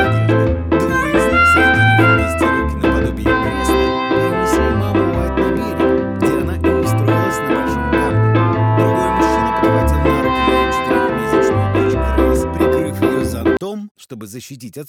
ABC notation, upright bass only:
X:1
M:4/4
L:1/8
Q:"Swing" 1/4=141
K:C
V:1 name="Upright bass" clef=bass
A,,,2 E,,2 C,, B,,, E,,,2 | A,,,2 E,,2 D,, C,, B,,, A,,, | C,,2 B,,, A,,, C,, D,, G,,,2 | C,,2 E,,2 G,, C,, E,,,2 |
A,,,2 C,,2 D,, C,, A,,,2 | A,,,2 C,,2 B,,, A,,, D,,2 | C,,2 E,,2 D,, C,, G,,,2 | C,,2 E,,2 G,, C,, E,,,2 |]